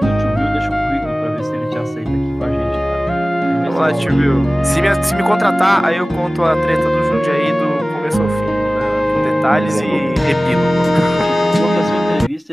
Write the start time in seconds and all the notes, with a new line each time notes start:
0.01 G#1 G#2 D#3 C4 D#4 F#4 D#5
0.36 D#4 F5
0.71 F#4 F5
1.02 D#3 D#5
1.38 D#4 C5
1.72 F#4
2.04 C#2 C#3 F3 G#3 F4
2.40 C#4 D#5
2.74 F4
3.07 F3 F5
3.42 C#4
3.69 C5
3.75 F4 C#5
4.07 C#2 C#3 F#3 A#3 C#4
4.12 F4
4.44 C#4 D#5
4.77 F4
5.11 F#3 F5
5.43 C#4
5.77 F4 C#5
6.09 D#2 D#3 F3 F#3 F4
6.45 F4 C5
6.79 F4
7.12 A#3 C#5
7.46 F4
7.79 F4 A#4
8.12 G#1 G#2 C3 G#3 D#4 G#4 C5
8.48 D#4
8.81 G#4
9.15 D#3
9.50 G#2
9.83 F#2 C5
10.16 F1 F2 D#3 F3 G#3 C4 D#4 F4 A#4, kick, crash
10.52 F3
10.84 D#4, closed hi-hat
11.19 F3 G#4
11.52 G#3 G#4, snare, closed hi-hat
11.87 F3
12.20 A#1 A#2 C#3 G#3 A#3 C#4 A#4, kick, closed hi-hat